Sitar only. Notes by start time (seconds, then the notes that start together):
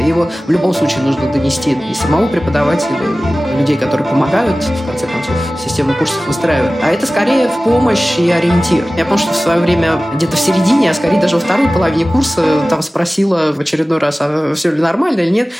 Already playing: E4
0.54 D4
0.74 E4 A4
0.96 E4 A4
1.17 D4 A4
1.37 C4
1.56 B3 A4
1.79 A3 A4
1.98 B3
2.11 A4
2.22 A4
2.32 A4
2.43 A4
2.51 A4
2.62 C4
2.73 D4
2.82 E4
2.93 F4
3.02 G4
3.14 F4
3.23 E4
3.34 D4
3.45 C4
3.55 B3
3.75 A4
3.84 D4
3.95 A4
4.05 E4
4.15 A4
4.26 E4
4.46 D4
4.57 A4
4.66 C4
4.77 A4
4.87 B3
4.99 A4
5.08 A3
5.27 B3
5.37 A4
5.48 A4
5.58 A4
5.69 A4
5.78 A4
5.88 B4
5.98 A4
6.09 G4
6.19 F4
6.29 A4
6.40 E4
6.49 D4
6.55 D4
6.59 C4
6.69 B3
6.79 A3
6.99 A4
7.09 D4
7.18 A4
7.28 E4
7.39 A4
7.48 E4
7.58 A4
7.67 D4
7.81 A4
7.89 C4
8.00 A4
8.08 B3
8.20 A4
8.28 A3
8.41 A4
8.48 A3
8.60 A4
8.65 B3
8.70 A4
8.80 A4
8.90 A4
8.99 A4
9.07 C4
9.17 D4
9.27 E4
9.38 F4
9.49 A4
9.58 D4
9.67 E4
9.79 A4
9.89 F4
9.99 E4
10.09 A4
10.20 A4
10.31 D4
10.39 A4
10.49 E4
10.58 A4
10.69 E4
10.77 A4
10.88 D4
10.95 A4
11.06 C4
11.24 B3
11.34 A4
11.44 A3
11.54 A4
11.64 B3
11.74 A4
11.83 A4
11.94 A4
12.14 A4
12.22 A4
12.43 C4
12.50 A4
12.61 B3
12.71 A4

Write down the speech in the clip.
И его в любом случае нужно донести и самого преподавателя, и людей, которые помогают, в конце концов, систему курсов выстраивать. А это скорее в помощь и ориентир. Я помню, что в свое время где-то в середине, а скорее даже во второй половине курса там спросила в очередной раз, а все ли нормально или нет.